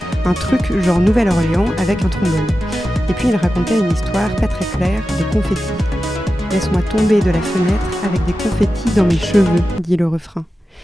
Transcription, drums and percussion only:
0.01 closed hi-hat soft
0.01 high conga medium
0.12 kick loud
0.12 closed hi-hat medium
0.25 closed hi-hat soft
0.36 open hi-hat loud
0.48 closed hi-hat soft
0.60 kick loud
0.60 closed hi-hat medium
0.72 closed hi-hat soft
0.83 open hi-hat loud
0.95 closed hi-hat soft
0.95 high conga medium
1.07 kick loud
1.07 closed hi-hat medium
1.19 closed hi-hat soft
1.31 open hi-hat loud
1.31 high conga medium
1.43 closed hi-hat soft
1.43 cowbell medium
1.54 kick loud
1.54 closed hi-hat medium
1.66 closed hi-hat soft
1.66 high conga medium
1.78 open hi-hat loud
1.90 closed hi-hat soft
1.90 high conga medium
2.01 kick loud
2.01 closed hi-hat medium
2.01 cowbell medium
2.14 closed hi-hat soft
2.25 open hi-hat loud
2.37 closed hi-hat soft
2.49 kick loud
2.49 closed hi-hat medium
2.61 closed hi-hat soft
2.72 open hi-hat loud
2.72 cowbell medium
2.84 closed hi-hat soft
2.84 high conga medium
2.96 kick loud
2.96 closed hi-hat medium
3.08 closed hi-hat soft
3.19 open hi-hat loud
3.19 high conga medium
3.31 closed hi-hat soft
3.31 cowbell medium
3.43 kick loud
3.43 closed hi-hat medium
3.55 closed hi-hat soft
3.55 high conga medium
3.67 open hi-hat medium
3.79 closed hi-hat soft
3.79 high conga medium
3.90 kick loud
3.90 closed hi-hat medium
4.03 closed hi-hat soft
4.14 open hi-hat medium
4.26 closed hi-hat soft
4.38 kick loud
4.38 closed hi-hat medium
4.50 closed hi-hat soft
4.62 open hi-hat loud
4.74 closed hi-hat soft
4.74 high conga medium
4.85 kick loud
4.85 closed hi-hat medium
4.97 closed hi-hat soft
5.09 open hi-hat medium
5.09 high conga medium
5.20 closed hi-hat soft
5.20 cowbell medium
5.32 kick loud
5.32 closed hi-hat medium
5.45 closed hi-hat soft
5.45 high conga loud
5.56 open hi-hat medium
5.68 closed hi-hat soft
5.68 high conga medium
5.79 kick loud
5.79 closed hi-hat medium
5.79 cowbell medium
5.92 closed hi-hat soft
6.03 open hi-hat loud
6.15 closed hi-hat soft
6.27 kick loud
6.27 closed hi-hat medium
6.39 closed hi-hat soft
6.50 open hi-hat loud
6.50 cowbell medium
6.63 closed hi-hat soft
6.63 high conga medium
6.74 kick loud
6.74 closed hi-hat loud
6.87 closed hi-hat soft
6.98 open hi-hat loud
6.98 high conga loud
7.09 closed hi-hat soft
7.09 cowbell medium
7.21 kick loud
7.21 closed hi-hat medium
7.33 closed hi-hat soft
7.33 high conga medium
7.45 open hi-hat loud
7.57 closed hi-hat soft
7.57 high conga medium
7.68 kick loud
7.68 closed hi-hat medium
7.81 closed hi-hat soft
7.92 open hi-hat loud
8.04 closed hi-hat soft
8.16 kick loud
8.16 closed hi-hat medium
8.28 closed hi-hat soft
8.40 open hi-hat loud
8.51 closed hi-hat soft
8.51 high conga medium
8.63 kick loud
8.63 closed hi-hat medium
8.75 closed hi-hat soft
8.86 open hi-hat loud
8.86 high conga medium
8.99 closed hi-hat soft
8.99 cowbell medium
9.10 kick loud
9.10 snare loud
9.10 closed hi-hat medium
9.22 cross-stick medium
9.22 closed hi-hat soft
9.22 high conga loud
9.34 open hi-hat loud
9.46 cross-stick medium
9.46 closed hi-hat soft
9.46 high conga medium
9.57 kick loud
9.57 closed hi-hat medium
9.57 cowbell medium
9.70 closed hi-hat soft

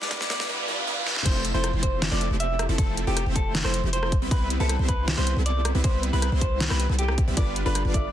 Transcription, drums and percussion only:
0.02 snare medium
0.11 kick loud
0.11 snare medium
0.11 closed hi-hat medium
0.21 snare medium
0.30 snare loud
0.30 closed hi-hat medium
0.40 snare medium
1.07 snare medium
1.16 snare medium
1.25 kick loud
1.25 closed hi-hat medium
1.25 crash loud
1.45 closed hi-hat medium
1.64 cross-stick medium
1.64 closed hi-hat medium
1.83 kick medium
1.83 closed hi-hat medium
2.02 snare loud
2.02 closed hi-hat medium
2.21 closed hi-hat medium
2.40 closed hi-hat medium
2.59 cross-stick medium
2.59 closed hi-hat medium
2.78 kick loud
2.78 closed hi-hat medium
2.97 closed hi-hat medium
3.17 cross-stick medium
3.17 closed hi-hat medium
3.36 kick medium
3.36 closed hi-hat medium
3.55 snare loud
3.55 closed hi-hat medium
3.65 cross-stick medium
3.74 closed hi-hat medium
3.93 closed hi-hat medium
4.03 cross-stick medium
4.12 kick loud
4.12 closed hi-hat medium
4.31 kick loud
4.31 closed hi-hat medium
4.50 closed hi-hat medium
4.69 cross-stick medium
4.69 closed hi-hat medium
4.89 kick medium
4.89 closed hi-hat medium
5.08 snare loud
5.08 closed hi-hat medium
5.27 closed hi-hat medium
5.46 closed hi-hat medium
5.65 cross-stick medium
5.65 closed hi-hat medium
5.84 kick loud
5.84 closed hi-hat medium
6.03 closed hi-hat medium
6.22 cross-stick medium
6.22 closed hi-hat medium
6.41 kick medium
6.41 closed hi-hat medium
6.60 snare loud
6.60 closed hi-hat medium
6.70 cross-stick medium
6.80 closed hi-hat medium
6.99 closed hi-hat medium
7.08 cross-stick medium
7.18 kick loud
7.18 closed hi-hat medium
7.37 kick loud
7.37 closed hi-hat medium
7.56 closed hi-hat medium
7.75 cross-stick medium
7.75 closed hi-hat medium
7.94 kick medium
7.94 closed hi-hat medium

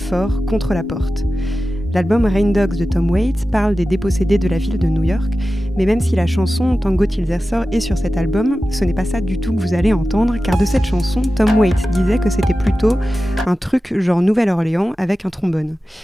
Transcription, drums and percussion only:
10.52 kick loud
10.52 closed hi-hat medium
10.52 crash medium
10.76 kick medium
11.00 closed hi-hat medium
11.24 closed hi-hat medium
11.48 clap loud
11.48 closed hi-hat medium
11.71 kick loud
11.84 cross-stick medium
11.95 closed hi-hat medium
12.43 kick loud
12.43 closed hi-hat medium
12.67 kick loud
12.90 closed hi-hat medium
13.14 open hi-hat soft
13.38 clap loud
13.38 closed hi-hat medium

